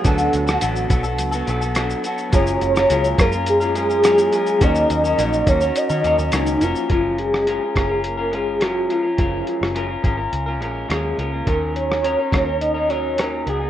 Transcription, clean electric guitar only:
\new Staff \with { instrumentName = "Clean electric guitar" } { \time 4/4 \key fis \major \tempo 4 = 105 <d fis b fis' a'>8. <b fis' a'>16 <d fis b fis' a'>8 <fis b fis' a'>16 <b fis' a'>8 <b fis' a'>16 <fis b fis' a'>16 <b fis' a'>16 <d fis b fis' a'>8 <fis b fis' a'>8 | <fis gis cis' eis' ais'>8. <cis' eis' ais'>16 <fis gis cis' eis' ais'>8 <gis cis' eis' ais'>16 <cis' eis' ais'>8 <cis' eis' ais'>16 <gis cis' eis' ais'>16 <cis' eis' ais'>16 <fis gis cis' eis' ais'>8 <gis cis' eis' ais'>8 | <dis ais cis' fis' ais'>8. <cis' fis' ais'>16 <dis ais cis' fis' ais'>8 <ais cis' fis' ais'>16 <cis' fis' ais'>8 <cis' fis' ais'>16 <ais cis' fis' ais'>16 <cis' fis' ais'>16 <dis ais cis' fis' ais'>8 <ais cis' fis' ais'>8 | <fis gis cis' eis' ais'>4 <fis gis cis' eis' ais'>16 <cis' eis' ais'>16 <gis cis' eis' ais'>16 <cis' eis' ais'>8 <cis' eis' ais'>16 <gis cis' eis' ais'>8 <fis gis cis' eis' ais'>8 <gis cis' eis' ais'>16 <cis' eis' ais'>16 |
<fis gis cis' eis' ais'>4 <fis gis cis' eis' ais'>16 <cis' eis' ais'>16 <gis cis' eis' ais'>16 <cis' eis' ais'>8 <cis' eis' ais'>16 <gis cis' eis' ais'>8 <fis gis cis' eis' ais'>8 <gis cis' eis' ais'>16 <cis' eis' ais'>16 | <dis fis cis' dis' ais'>4 <dis fis cis' dis' ais'>16 <cis' dis' ais'>16 <fis cis' dis' ais'>16 <cis' dis' ais'>8 <cis' dis' ais'>16 <fis cis' dis' ais'>8 <dis fis cis' dis' ais'>8 <fis b dis' gis'>16 <b dis' gis'>16 | }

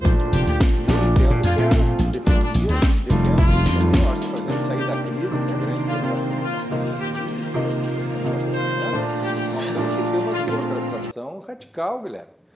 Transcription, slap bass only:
\new Staff \with { instrumentName = "Slap bass" } { \clef bass \time 4/4 \key bes \major \tempo 4 = 108 bes,,16 r16 f,,16 d,16 r8 bes,,8 r16 bes,16 f,16 bes,8 r16 bes,,16 r16 | bes,,16 r16 bes,,16 d,16 r8 f,,4 f,8 r4 | r1 | r1 |
r1 | }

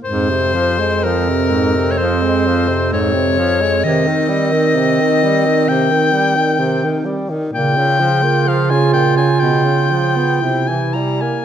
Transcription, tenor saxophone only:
\new Staff \with { instrumentName = "Tenor saxophone" } { \clef bass \time 4/4 \key f \minor \tempo 4 = 64 aes,16 c16 f16 aes16 f16 c16 aes,16 c16 f16 aes16 f16 c16 aes,16 c16 f16 aes16 | c16 ees16 g16 ees16 c16 ees16 g16 ees16 c16 ees16 g16 ees16 c16 ees16 g16 ees16 | bes,16 des16 f16 bes16 f16 des16 bes,16 des16 ces16 des16 f16 ces'16 c16 e16 g16 bes16 | }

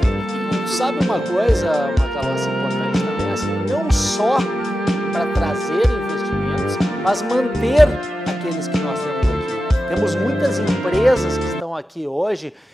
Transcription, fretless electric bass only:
\new Staff \with { instrumentName = "Fretless electric bass" } { \clef bass \time 4/4 \key g \dorian \tempo 4 = 62 g,16 r4 r16 g,16 r8 c8. r16 g,16 g,16 r16 | g,16 r4 r16 g,16 r8. g,,16 g,16 r8. d,16 | d,16 r4 r16 d,16 r8 g,8. r16 d,16 d,16 r16 | }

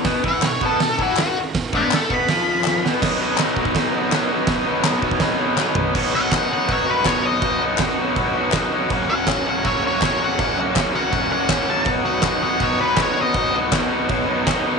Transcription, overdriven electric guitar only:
\new Staff \with { instrumentName = "Overdriven electric guitar" } { \time 4/4 \key b \lydian \tempo 4 = 162 <b, b>8 <e e'>8 b,8 <b, b>8 b,8 <e e'>8 r4 | r8 <d d'>8 r8 <b, b>8 <eis eis'>4. <b, b>8 | <b, fis b dis'>8 <b, fis b dis'>8 <b, fis b dis'>8 <b, fis b dis'>8 <b, fis b dis'>8 <b, fis b dis'>8 <b, fis b dis'>8 <b, fis b dis'>8 | <b, fis b dis'>8 <b, fis b dis'>8 <b, fis b dis'>8 <b, fis b dis'>8 <b, fis b dis'>8 <b, fis b dis'>8 <b, fis b dis'>8 <b, fis b dis'>8 |
<b, fis b dis' fis'>8 <b, fis b dis' fis'>8 <b, fis b dis' fis'>8 <b, fis b dis' fis'>8 <b, fis b dis' fis'>8 <b, fis b dis' fis'>8 <b, fis b dis' fis'>8 <b, fis b dis' fis'>8 | <b, fis b dis' fis'>8 <b, fis b dis' fis'>8 <b, fis b dis' fis'>8 <b, fis b dis' fis'>8 <b, fis b dis' fis'>8 <b, fis b dis' fis'>8 <b, fis b dis' fis'>8 <b, fis b dis' fis'>8 | <fis, cis fis ais cis' fis'>8 <fis, cis fis ais cis' fis'>8 <fis, cis fis ais cis' fis'>8 <fis, cis fis ais cis' fis'>8 <fis, cis fis ais cis' fis'>8 <fis, cis fis ais cis' fis'>8 <fis, cis fis ais cis' fis'>8 <fis, cis fis ais cis' fis'>8 | <fis, cis fis ais cis' fis'>8 <fis, cis fis ais cis' fis'>8 <fis, cis fis ais cis' fis'>8 <fis, cis fis ais cis' fis'>8 <fis, cis fis ais cis' fis'>8 <fis, cis fis ais cis' fis'>8 <fis, cis fis ais cis' fis'>8 <fis, cis fis ais cis' fis'>8 |
<b, fis b dis' fis'>8 <b, fis b dis' fis'>8 <b, fis b dis' fis'>8 <b, fis b dis' fis'>8 <b, fis b dis' fis'>8 <b, fis b dis' fis'>8 <b, fis b dis' fis'>8 <b, fis b dis' fis'>8 | <b, fis b dis' fis'>8 <b, fis b dis' fis'>8 <b, fis b dis' fis'>8 <b, fis b dis' fis'>8 <b, fis b dis' fis'>8 <b, fis b dis' fis'>8 <b, fis b dis' fis'>8 <b, fis b dis' fis'>8 | }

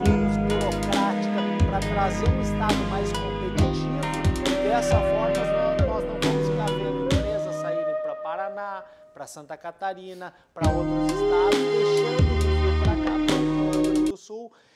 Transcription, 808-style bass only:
\new Staff \with { instrumentName = "808-style bass" } { \clef bass \time 4/4 \key ees \major \tempo 4 = 68 aes,,4 r8. aes,,8 g,,16 aes,,4. | ees,,8. ees,,8. ees,,4 ees,,4. | r1 | ees,,4 r8. ees,8. ees,,4. | }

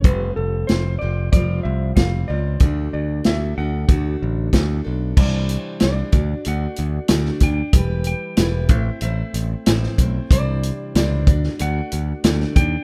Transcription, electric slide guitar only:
\new Staff \with { instrumentName = "Electric slide guitar" } { \time 4/4 \key d \major \tempo 4 = 93 b'8 a'8 c''8 d''8 d''8 e''8 f''8 d''8~ | d''8 d''8 e''8 fis''4 r4. | \key d \mixolydian d''4 d''4 fis''4. g''8~ | g''8 g''4 e''8 e''4. r8 |
d''4 d''4 fis''4. g''8 | }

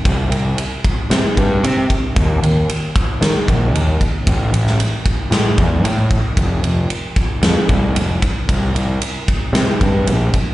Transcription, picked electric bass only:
\new Staff \with { instrumentName = "Picked electric bass" } { \clef bass \time 4/4 \key c \major \tempo 4 = 114 c,8 c,8 r4 c16 r16 g,8 c8 r8 | dis,8 dis,8 r4 dis16 r16 ais,,8 dis,8 r8 | a,,8 a,,8 r4 a,16 r16 e,8 a,8 r8 | f,,8 f,,8 r4 f,16 r16 c,8 f,,8 r8 |
c,8 c,8 r4 c16 r16 g,8 bes,,8 r8 | }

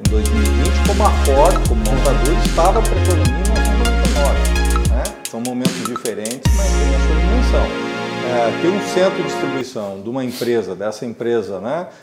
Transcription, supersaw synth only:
\new Staff \with { instrumentName = "Supersaw synth" } { \time 4/4 \key bes \minor \tempo 4 = 150 <des' f' aes' c'' f''>8. <des' f' aes' c'' f''>8. <des' f' aes' c'' f''>8. <des' f' aes' c'' f''>8 <des' f' aes' c'' ees''>8 <ees' f' aes' c'' aes''>8. | <ees' f' aes' c'' f''>8. <ees' f' aes' c'' f''>8. <ees' f' aes' c'' f''>8. <ees' f' aes' c'' f''>8 <ees' f' aes' c'' ees''>8 <ees' f' aes' c'' aes''>8. | <des' f' aes' bes' f''>8. <des' f' aes' bes' f''>8. <des' f' aes' bes' f''>8. <des' f' aes' bes' f''>8 <des' f' aes' bes' ees''>8 <des' f' aes' bes' aes''>8. | r1 |
<des' f' aes' bes' f''>1~ | <des' f' aes' bes' f''>1 | }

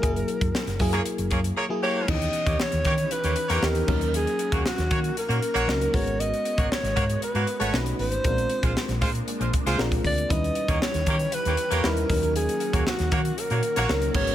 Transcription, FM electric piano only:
\new Staff \with { instrumentName = "FM electric piano" } { \time 4/4 \key dis \phrygian \tempo 4 = 117 <fis ais e' gis'>4 r8 <fis ais e' gis'>4 r8. <fis ais e' gis'>8 r16 | <e b cis' dis' e' g'>4~ <e b cis' dis' e' g'>16 r4. r16 <e b cis' dis' g'>8 <fis ais cis' dis' ais'>8~ | <fis ais cis' dis' ais'>4 r2 <fis ais cis' dis' ais'>8 <gis b cis' fis' ais'>8~ | <gis b cis' fis' ais'>4 r2 <a cis' dis' fis' b'>8 r8 |
<gis bis d' eis' ais'>4~ <gis bis d' eis' ais'>16 r4. r16 <gis bis d' eis' ais'>8 r8 | <g cis' dis' e' b'>4~ <g cis' dis' e' b'>16 r4. r16 <g cis' dis' e' b'>8 <fis ais cis' dis' ais'>8~ | <fis ais cis' dis' ais'>4 r2 <fis ais cis' dis' ais'>8 <gis b cis' fis' ais'>8 | }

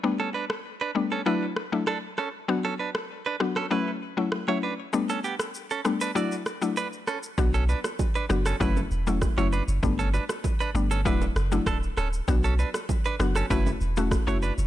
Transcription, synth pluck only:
\new Staff \with { instrumentName = "Synth pluck" } { \time 4/4 \key b \minor \tempo 4 = 98 <g a b d'>4 r8 <g a b d'>16 r16 <fis a d' e'>16 r8 <fis a d' e'>16 r4 | <fis b d' fis'>4 r8 <fis b d' fis'>16 r16 <fis a cis' e'>16 r8 <fis a cis' e'>16 r16 <fis a cis' e'>16 r8 | <g a b d'>4 r8 <g a b d'>16 r16 <fis a d' e'>16 r8 <fis a d' e'>16 r4 | <fis b d' fis'>4 r8 <fis b d' fis'>16 r16 <fis a cis' e'>16 r8 <fis a cis' e'>16 r16 <fis a cis' e'>16 r8 |
<g a b d'>4 r8 <g a b d'>16 r16 <fis a d' e'>16 r8 <fis a d' e'>16 r4 | <fis b d' fis'>4 r8 <fis b d' fis'>16 r16 <a cis' e' fis'>16 r8 <a cis' e' fis'>16 r16 <a cis' e' fis'>16 r8 | }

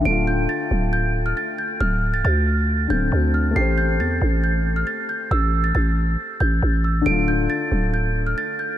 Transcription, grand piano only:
\new Staff \with { instrumentName = "Grand piano" } { \time 4/4 \key d \minor \tempo 4 = 137 <d a f'>1~ | <d a f'>2~ <d a f'>8 <d a c'>4. | <a g' c''>1~ | <a g' c''>1 |
<d a f'>1 | }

